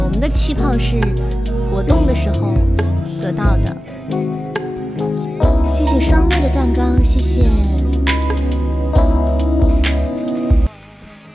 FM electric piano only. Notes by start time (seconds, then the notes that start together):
Already playing: C#3 E3 B3 C#4 D#4
0.56 B2 G#3 A#3
0.60 F#4
1.87 D3 F3 C4
1.92 E4
3.42 D3 F3 C4
3.47 E4
4.08 D#3 G#3 C4
4.12 F#4
4.96 D#3 G#3 C4
5.00 G#4
5.40 B3 C#4 D#4
5.45 E4
6.07 D#3 B3 C#4
6.11 F4
6.17 F#4
8.93 B3 C#4 D#4
8.98 E4
9.60 B3 C#4 D#4
9.64 D#4
9.71 E4